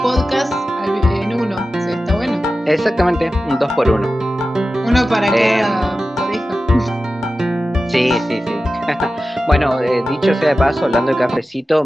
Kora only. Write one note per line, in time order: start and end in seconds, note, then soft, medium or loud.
0.00 0.55 C3 medium
0.00 1.09 G3 medium
0.00 0.51 C4 medium
0.00 0.68 F4 medium
0.00 0.32 G4 medium
0.16 1.84 D4 medium
0.32 0.86 G4 medium
0.51 2.31 C4 medium
0.68 2.19 F4 medium
0.87 2.28 G4 medium
1.03 3.37 A#2 medium
1.22 1.57 G5 medium
1.38 2.43 A#4 medium
1.58 2.51 G5 medium
1.74 3.91 F3 medium
1.92 2.92 F5 medium
2.09 3.19 D5 medium
2.27 3.95 D4 medium
2.43 3.71 A#4 medium
2.78 3.32 A#3 medium
2.97 4.16 C5 medium
3.13 3.68 F5 medium
3.32 4.10 A#3 medium
3.50 4.53 E5 medium
3.68 4.68 F5 medium
3.85 6.19 C3 medium
4.04 4.38 A4 medium
4.20 5.27 C4 medium
4.38 5.70 A4 medium
4.55 6.74 G3 medium
4.74 5.98 G4 medium
4.91 5.10 E4 medium
5.10 5.52 E4 medium
5.27 5.62 C4 medium
5.46 6.33 F4 medium
5.63 6.17 C4 medium
5.82 7.50 D4 medium
5.99 6.52 G4 medium
6.18 7.98 C4 medium
6.33 7.85 F4 medium
6.52 7.93 G4 medium
6.68 9.02 A#2 medium
6.88 7.23 G5 medium
7.04 8.11 A#4 medium
7.23 8.16 G5 medium
7.39 9.57 F3 medium
7.75 8.85 D5 medium
7.94 9.62 D4 medium
8.11 9.39 A#4 medium
8.30 8.88 E5 medium
8.47 9.01 A#3 medium
8.66 9.84 C5 medium
8.82 9.36 F5 medium
9.02 9.77 A#3 medium
9.18 10.21 E5 medium
9.37 10.36 F5 medium
9.52 11.37 C3 medium
9.71 10.06 A4 medium
9.87 10.93 C4 medium
10.07 11.37 A4 medium
10.22 11.37 G3 medium
10.41 11.37 G4 medium
10.58 10.76 E4 medium
10.77 11.18 E4 medium
10.94 11.29 C4 medium
11.12 11.37 F4 medium
11.29 11.37 C4 medium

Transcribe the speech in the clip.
podcasts en uno. está bueno. Exactamente, un dos por uno. Uno para cada em, oreja. Sí, sí, sí. bueno, eh, dicho sea de paso, hablando de cafecito,